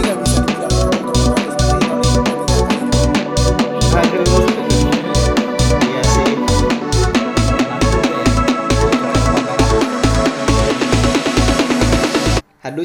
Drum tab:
HH |x-oxx-oxx-oxx-ox|x-oxx-oxx-oxx-ox|x-oxx-oxx-oxx-ox|x-oxx-oxx-oxx-ox|
SD |o---o---o---o---|o---o---o---o---|o---o---o---o---|o---o---o---o---|
BD |o---o---o---o---|o---o---o-o-o---|o---o---o---o---|o---o---o-o-o---|

HH |x-oxx-oxx-oxx-ox|x-oxx-oxx-oxx-ox|x-oxx-oxx-oxx-ox|
SD |o-o-o-o-o-o-o-o-|o-o-o-o-o-o-o-o-|oooooooooooooooo|
BD |o---o---o---o---|o---o---o-o-o---|o---o---o---o---|